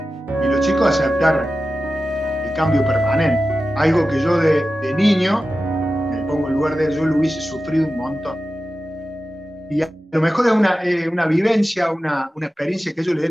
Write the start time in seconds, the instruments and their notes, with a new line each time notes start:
Already playing: harp D#3 B3 D#4 G#4
0.27 harp C#2, flute C#5
0.65 harp B3
1.05 harp F#4
1.43 harp B3, flute D#5
1.83 harp D#4
2.22 harp B3
2.63 harp G#2, flute E5
3.06 harp B3
3.49 harp F#4
3.59 flute D#5
3.92 harp B3, flute C#5
4.42 harp D#4
4.92 harp B3
5.39 harp B1, flute D#5
5.50 harp F#2
5.58 harp F#3
5.65 harp B3
5.74 harp D#4
5.81 harp F#4